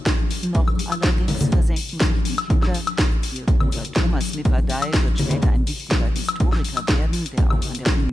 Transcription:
0.06 kick loud
0.06 snare loud
0.06 closed hi-hat soft
0.06 high conga medium
0.06 shaker medium
0.19 shaker soft
0.30 open hi-hat loud
0.30 shaker medium
0.43 closed hi-hat medium
0.43 shaker soft
0.54 kick loud
0.54 closed hi-hat soft
0.54 shaker soft
0.68 high conga medium
0.68 high woodblock medium
0.68 shaker soft
0.79 open hi-hat loud
0.79 shaker medium
0.92 closed hi-hat medium
0.92 high woodblock medium
0.92 shaker soft
1.03 kick loud
1.03 snare loud
1.03 closed hi-hat soft
1.03 shaker soft
1.16 high conga medium
1.16 shaker soft
1.28 open hi-hat loud
1.28 low conga medium
1.28 shaker medium
1.41 closed hi-hat medium
1.41 low conga medium
1.41 shaker soft
1.52 kick loud
1.52 closed hi-hat medium
1.52 shaker soft
1.65 shaker soft
1.76 open hi-hat loud
1.76 shaker medium
1.89 open hi-hat medium
1.89 shaker soft
2.00 kick loud
2.00 snare loud
2.00 closed hi-hat medium
2.00 high conga loud
2.00 shaker medium
2.15 shaker soft
2.25 open hi-hat loud
2.25 shaker medium
2.38 closed hi-hat medium
2.38 high woodblock medium
2.38 shaker soft
2.50 kick loud
2.50 closed hi-hat medium
2.50 shaker medium
2.62 snare soft
2.62 high conga medium
2.62 high woodblock medium
2.62 shaker soft
2.74 open hi-hat loud
2.74 shaker medium
2.87 closed hi-hat medium
2.87 high woodblock medium
2.87 shaker soft
2.98 kick loud
2.98 snare loud
2.98 closed hi-hat medium
2.98 shaker medium
3.12 shaker soft
3.23 open hi-hat loud
3.23 shaker medium
3.36 closed hi-hat medium
3.36 shaker soft
3.48 kick loud
3.48 closed hi-hat medium
3.48 shaker soft
3.60 low conga medium
3.60 high woodblock medium
3.60 shaker soft
3.72 open hi-hat loud
3.72 shaker medium
3.85 closed hi-hat medium
3.85 shaker soft
3.96 kick loud
3.96 snare loud
3.96 closed hi-hat medium
3.96 high conga loud
3.96 shaker soft
4.10 shaker soft
4.21 open hi-hat loud
4.21 shaker medium
4.33 closed hi-hat medium
4.33 shaker soft
4.45 kick loud
4.45 closed hi-hat medium
4.45 shaker medium
4.58 high conga medium
4.58 shaker soft
4.69 open hi-hat loud
4.69 shaker medium
4.82 closed hi-hat medium
4.82 high woodblock medium
4.82 shaker soft
4.93 kick loud
4.93 snare loud
4.93 closed hi-hat medium
4.93 shaker soft
5.07 high conga medium
5.07 shaker soft
5.18 open hi-hat loud
5.18 low conga medium
5.18 shaker loud
5.30 closed hi-hat medium
5.30 low conga medium
5.30 shaker soft
5.42 kick loud
5.42 closed hi-hat medium
5.42 shaker medium
5.55 shaker soft
5.67 open hi-hat loud
5.67 shaker medium
5.80 open hi-hat medium
5.80 shaker soft
5.91 kick loud
5.91 snare loud
5.91 closed hi-hat medium
5.91 high conga medium
5.91 shaker medium
6.05 shaker soft
6.16 open hi-hat loud
6.16 shaker medium
6.29 closed hi-hat medium
6.29 high woodblock medium
6.29 shaker soft
6.40 kick loud
6.40 closed hi-hat medium
6.40 shaker medium
6.52 snare soft
6.52 high conga medium
6.52 high woodblock medium
6.52 shaker soft
6.64 open hi-hat loud
6.64 shaker loud
6.77 closed hi-hat medium
6.77 high woodblock medium
6.77 shaker soft
6.88 kick loud
6.88 snare loud
6.88 closed hi-hat medium
6.88 shaker medium
7.02 shaker soft
7.13 open hi-hat loud
7.13 shaker medium
7.26 closed hi-hat medium
7.26 shaker soft
7.37 kick loud
7.37 closed hi-hat medium
7.37 shaker medium
7.50 low conga medium
7.50 high woodblock medium
7.50 shaker soft
7.62 open hi-hat loud
7.62 shaker medium
7.75 closed hi-hat medium
7.75 shaker soft
7.86 kick loud
7.86 snare loud
7.86 closed hi-hat medium
7.86 high conga medium
7.86 shaker medium
7.99 shaker soft

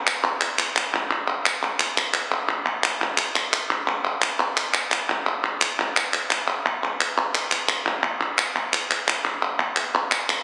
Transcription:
0.07 clap medium
0.24 clap medium
0.41 clap medium
0.59 clap medium
0.76 clap medium
1.11 clap soft
1.28 clap soft
1.45 clap medium
1.63 clap soft
1.80 clap medium
1.97 clap medium
2.14 clap medium
2.32 clap medium
2.49 clap medium
2.84 clap medium
3.18 clap medium
3.35 clap medium
3.53 clap medium
3.88 clap medium
4.05 clap soft
4.22 clap medium
4.39 clap medium
4.57 clap medium
4.74 clap medium
4.92 clap medium
5.27 clap medium
5.44 clap soft
5.61 clap loud
5.96 clap medium
6.14 clap medium
6.31 clap medium
6.48 clap medium
6.84 clap soft
7.01 clap medium
7.18 clap medium
7.34 clap medium
7.51 clap medium
7.68 clap medium
7.86 clap medium
8.38 clap medium
8.73 clap medium
8.91 clap medium
9.08 clap medium
9.25 clap soft
9.60 clap medium
9.76 clap medium
9.95 clap medium
10.11 clap medium
10.29 clap medium

